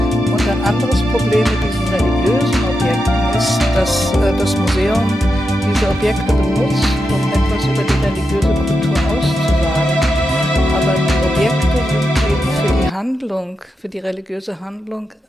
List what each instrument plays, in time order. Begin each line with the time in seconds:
Already playing: tine electric piano A3 C4 D4 F4, string section D5 F5 A5 D6
0.11 fingered electric bass A#2, closed hi-hat
0.26 fingered electric bass A#2, closed hi-hat, high conga
0.38 fingered electric bass A#1, kick, snare, clap, closed hi-hat
0.66 fingered electric bass A#2, closed hi-hat, high conga, low conga
0.80 closed hi-hat
0.92 fingered electric bass A#1, kick, closed hi-hat, high conga
1.19 fingered electric bass A#2, closed hi-hat
1.33 fingered electric bass A#2, closed hi-hat
1.46 fingered electric bass A#1, kick, snare, clap, closed hi-hat
1.61 snare, muted conga, low conga
1.72 fingered electric bass A1, open hi-hat
1.86 closed hi-hat, high conga
1.99 fingered electric bass A#1, tine electric piano A3 C4 D4 F4, string section A#5, kick, closed hi-hat, muted conga, low conga
2.26 fingered electric bass A#2, closed hi-hat
2.41 fingered electric bass A#2, closed hi-hat, high conga
2.53 fingered electric bass A#1, kick, snare, clap, closed hi-hat, muted conga
2.67 muted conga
2.80 fingered electric bass A#2, tine electric piano G5, closed hi-hat, high conga, low conga
2.94 closed hi-hat
3.05 fingered electric bass A#1, tine electric piano F5, kick, closed hi-hat, muted conga, high conga
3.33 fingered electric bass A#2, tine electric piano E5, closed hi-hat
3.47 fingered electric bass A#2, closed hi-hat
3.61 fingered electric bass A#1, tine electric piano D5, kick, snare, clap, closed hi-hat, muted conga
3.75 snare, low conga
3.88 fingered electric bass F#1, tine electric piano C5, open hi-hat
4.02 closed hi-hat, high conga
4.13 fingered electric bass G1, tine electric piano G3 B3 D4 G4, string section B4 D5 G5, kick, closed hi-hat, muted conga, low conga
4.29 muted conga
4.40 fingered electric bass G2, closed hi-hat
4.56 fingered electric bass G2, closed hi-hat, high conga
4.67 fingered electric bass G1, kick, snare, clap, closed hi-hat
4.81 muted conga
4.95 fingered electric bass G2, closed hi-hat, high conga, low conga
5.09 closed hi-hat
5.21 fingered electric bass G1, kick, closed hi-hat, muted conga, high conga
5.48 fingered electric bass G2, closed hi-hat
5.62 fingered electric bass G2, closed hi-hat
5.75 fingered electric bass G1, kick, snare, clap, closed hi-hat, muted conga
5.91 snare, muted conga, low conga
6.02 fingered electric bass B1, open hi-hat
6.16 closed hi-hat, high conga
6.28 fingered electric bass C2, tine electric piano G3 A3 D4 E4, string section A4 E5 C6, kick, closed hi-hat, low conga
6.43 closed hi-hat
6.56 fingered electric bass C3, closed hi-hat
6.70 fingered electric bass C3, closed hi-hat, high conga
6.82 fingered electric bass C2, kick, snare, clap, closed hi-hat, muted conga
6.96 closed hi-hat, muted conga
7.09 fingered electric bass C3, open hi-hat, high conga, low conga
7.23 closed hi-hat
7.34 fingered electric bass G1, kick, closed hi-hat, muted conga, high conga
7.49 closed hi-hat, muted conga
7.62 fingered electric bass C3, closed hi-hat
7.75 closed hi-hat
7.89 fingered electric bass C3, kick, snare, clap, closed hi-hat, muted conga
8.02 closed hi-hat, muted conga, low conga
8.15 fingered electric bass C#2, open hi-hat
8.29 closed hi-hat, high conga
8.41 fingered electric bass D2, tine electric piano F#3 A3 C4, string section E4 C5 E5 F#5 D6, kick, closed hi-hat, muted conga
8.45 tine electric piano E4
8.56 closed hi-hat, muted conga
8.67 fingered electric bass D3, closed hi-hat
8.83 fingered electric bass D3, closed hi-hat, high conga
8.95 fingered electric bass D2, kick, snare, clap, closed hi-hat, muted conga
9.09 closed hi-hat, muted conga
9.22 fingered electric bass D3, open hi-hat, high conga, low conga
9.36 fingered electric bass D3, closed hi-hat
9.48 fingered electric bass D2, kick, closed hi-hat, high conga
9.63 closed hi-hat
9.75 fingered electric bass D3, closed hi-hat
9.89 closed hi-hat
10.02 fingered electric bass D2, kick, snare, clap, closed hi-hat, muted conga
10.16 snare, closed hi-hat, muted conga, low conga
10.29 fingered electric bass D3, open hi-hat
10.43 closed hi-hat, high conga
10.55 fingered electric bass D2, tine electric piano F#3 A3 C4 F#4, kick, closed hi-hat, muted conga
10.70 closed hi-hat, muted conga
10.82 fingered electric bass D3, closed hi-hat
10.96 fingered electric bass D3, closed hi-hat, high conga
11.08 fingered electric bass D2, kick, snare, clap, closed hi-hat, muted conga
11.23 closed hi-hat, muted conga
11.35 fingered electric bass D3, open hi-hat, high conga, low conga
11.50 fingered electric bass D3, closed hi-hat
11.62 fingered electric bass D2, kick, closed hi-hat, high conga
11.76 closed hi-hat, muted conga
11.89 fingered electric bass D3, closed hi-hat
12.02 closed hi-hat
12.15 fingered electric bass D2, kick, snare, clap, closed hi-hat, muted conga
12.30 string section B4, snare, closed hi-hat, muted conga, low conga
12.35 string section B3
12.42 fingered electric bass D3, string section C4 C5, open hi-hat
12.50 string section D4 D5
12.56 string section E4 E5, closed hi-hat, high conga
12.67 fingered electric bass D2, tine electric piano F#3 A3 C4, string section F#4 F#5, kick, closed hi-hat, muted conga
12.72 tine electric piano E4
12.82 closed hi-hat, muted conga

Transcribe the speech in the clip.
Und ein anderes Problem mit diesen religiösen Objekten ist, dass äh, das Museum diese Objekte benutzt, um etwas über die religiöse Kultur auszusagen. Aber die Objekte sind eben für die Handlung, für die religiöse Handlung